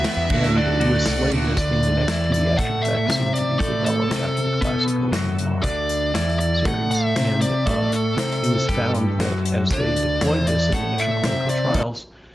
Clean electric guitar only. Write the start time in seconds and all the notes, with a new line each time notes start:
0.04 E3 G3 B3 F#4
0.30 D3 A3 D4 F#4
0.55 D3 A3 D4 F#4
0.80 D3 A3 D4 F#4
1.06 D3 A3 D4 F#4
1.33 A3 D4 F#4
1.57 D3
2.08 E3
2.59 A3
3.09 C4
3.59 A3
4.10 C4
4.61 B3
5.12 F#3
5.63 D3
6.14 E3
6.66 A3
7.16 C4
7.66 A3
8.18 C4
8.68 G3
9.20 F#3
9.71 D3
10.22 E3
10.73 A3
11.25 C4
11.75 A3